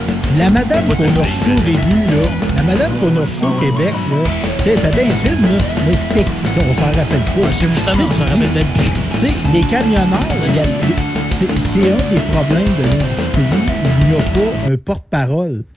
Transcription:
0.05 F#1 F#2 C#3 F#3 A#3, snare
0.22 F#1 F#2 C#3 F#3 A#3 C#4, kick, crash
0.40 F#1 F#2 C#3 F#3 A#3, snare
0.49 kick
0.57 F#1 F#2 C#3 F#3 A#3, kick, crash
0.74 F#1 F#2 C#3 F#3 A#3 C#4 E5, snare
0.90 F#1 F#2 C#3 F#3 A#3 F#5, kick, crash
1.07 F#1 F#2 C#3 F#3 A#3 G5, snare
1.16 kick
1.22 F#1 F#2 C#3 F#3 A#3 C#4 A5, kick, crash
1.40 F#1 F#2 C#3 F#3 A#3, snare
1.55 E1 E2 B2 E3 G#3 B3, kick, crash
1.72 E1 B2 E3 G#3, snare
1.76 E2 E5
1.83 kick
1.89 E1 E2 B2 E3 G#3, kick, crash
1.95 E5
2.06 E1 E2 B2 E3 G#3 B3, snare
2.10 D5
2.23 E1 E2 B2 E3 G#3, kick, crash
2.27 B4
2.40 E1 E2 B2 E3 G#3, snare
2.49 kick
2.56 E1 E2 B2 E3 G#3 B3, kick, crash
2.73 B1 B2 D#3 F#3 B3, snare
2.91 B2 D#3 F#3 B3
3.08 B2 D#3 F#3 B3
3.25 B2 D#3 F#3 B3
3.42 B2 D#3 F#3 B3 C#6
3.58 B2 D#3 F#3 B3 B5
3.74 B2 D#3 F#3 B3 C#6
3.78 D#5
3.91 B2 D#3 F#3 B3 D#5 B5
4.07 B2 D#3 F#3 B3
4.12 E5 B5
4.24 E1 E2 B2 E3 G#3 B3 E4, kick, crash
4.41 E1 E3 G#3 B3 E4, snare
4.46 C#5
4.58 E1 E3 G#3 B3 E4, kick, crash
4.75 E1 E3 G#3 B3 E4 D5, snare
4.84 kick
4.92 B1 E2 B2 E3 G#3 B3 E4 E5, kick, crash
5.09 A1 E3 G#3 B3 E4 F#5, snare
5.25 E1 E3 G#3 B3 E4 G#5, kick, crash
5.42 A1 E3 G#3 B3 E4, snare
5.46 E5
5.58 E1 E2 B2 E3 G#3 B3 E4 E5, kick, crash
5.63 E3
5.76 E1 E3 G#3 B3 E4, snare
5.92 E1 E3 G#3 B3 E4, kick, crash
6.10 E1 E3 G#3 B3 E4, snare
6.19 kick
6.26 B1 E2 B2 E3 G#3 B3 E4, kick, crash
6.31 E3
6.42 A1 E3 G#3 B3 E4, snare
6.47 F#5
6.60 E1 E3 G#3 B3 E4, kick, crash
6.76 A1 E3 G#3 B3 E4 G#5, snare
6.93 E1 E2 B2 E3 G#3 B3 E4, kick, crash
7.09 E1 E3 G#3 B3 E4 E5, snare
7.26 E1 E3 G#3 B3 E4, kick, crash
7.43 E1 E3 G#3 B3 E4 F#5, snare
7.52 kick
7.59 B1 E2 B2 E3 G#3 B3 E4 G#5, kick, crash
7.77 A1 E3 G#3 B3 E4 A5, snare
7.93 E1 E3 G#3 B3 E4 B5, kick, crash
8.11 A1 E3 G#3 B3 E4 G#5, snare
8.26 E1 E2 B2 E3 G#3 B3 E4 G#5, kick, crash
8.31 E3
8.44 E1 E3 G#3 B3 E4, snare
8.61 E1 E3 G#3 B3 E4, kick, crash
8.77 E1 E3 G#3 B3 E4, snare
8.87 kick
8.95 B1 E2 B2 E3 G#3 B3 E4, kick, crash
9.11 A1 E3 G#3 B3 E4 G#5, snare
9.28 E1 E3 G#3 B3 E4, kick, snare
9.44 D2 D3 A3 D4 F#4 A5, floor tom
9.49 D4
9.61 D2 D3 A3 D4 F#4, kick, crash
9.78 D2 D3 A3 D4 F#4 A5, snare
9.96 D2 D3 A3 D4 F#4, kick, crash
10.13 D2 D3 A3 D4 F#4 G#5, snare
10.22 kick
10.29 A1 D3 A3 D4 F#4 F#5, kick, crash
10.46 F#2 D3 A3 D4 F#4 E5, snare
10.63 D2 D3 A3 D4 F#4 D5, kick, crash
10.80 F#2 D3 A3 D4 F#4 E5, snare
10.96 D2 D3 A3 D4 F#4 F#5, kick, crash
11.14 D2 D3 A3 D4 F#4, snare
11.31 D2 D3 A3 D4 F#4, kick, crash
11.47 D2 D3 A3 D4 F#4, snare
11.57 kick
11.64 A1 D3 A3 D4 F#4, kick, crash
11.81 F#2 D3 A3 D4 F#4 D5, snare
11.99 D2 D3 A3 D4 F#4, kick, crash
12.15 C#2 D3 A3 D4 F#4 E5, snare
12.31 C2 C3 E3 G3 C4 E4, kick, crash
12.49 C2 C3 E3 G3 C4 E4 C5, snare
12.66 C2 C3 E3 G3 C4 E4, kick, crash
12.82 C2 C3 E3 G3 C4 E4, snare
12.87 D5
12.92 kick
12.99 G1 C3 E3 G3 C4 E4 C5, kick, crash
13.17 E2 C3 E3 G3 C4 E4, snare
13.33 C2 C3 E3 G3 C4 E4 E5, kick, crash
13.50 F#2 C3 E3 G3 C4 E4 F#5, snare
13.67 E1 E2 B2 E3 G#3 B3 E4 E5, kick, crash
13.85 E1 E3 G#3 B3 E4, snare
14.01 E1 E3 G#3 B3 E4, kick, crash
14.18 E1 E3 G#3 B3 E4, snare
14.27 kick
14.34 B1 E2 B2 E3 G#3 B3 E4, kick, snare
14.52 A1 E3 G#3 B3 E4

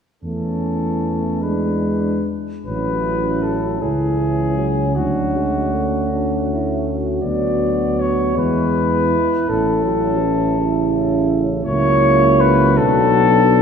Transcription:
0.23 E2 E3 A3 C#4 A4
1.42 G#3 D4 B4
2.64 A1 F#3 C#4 E4 B4
3.42 A4
3.80 C#2 E3 C#4 E4 G#4
4.19 E3
4.59 F#3
4.95 D2 F#3 D4 F#4
5.36 G#3
5.73 A3
6.10 D4
6.52 E4
6.90 F#4
7.22 D2 F#3 B3 D5
7.27 F#4
7.99 C#5
8.36 E2 G#3 E4 B4
9.46 A1 A3 C#4 A4
9.50 E4
9.84 F#3
10.19 E3
10.55 C#3 C#4
10.60 E4
11.65 C#2 F#3 A#3 E4 C#5
12.40 B4
12.77 B1 B3 D4 A4

